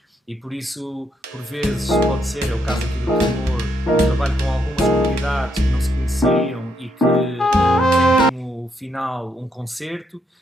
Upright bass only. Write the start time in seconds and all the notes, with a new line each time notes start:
1.63 C2
2.42 C2
3.20 C2
3.99 C2
4.78 C2
5.57 C2
7.54 F2
8.19 muted upright bass stroke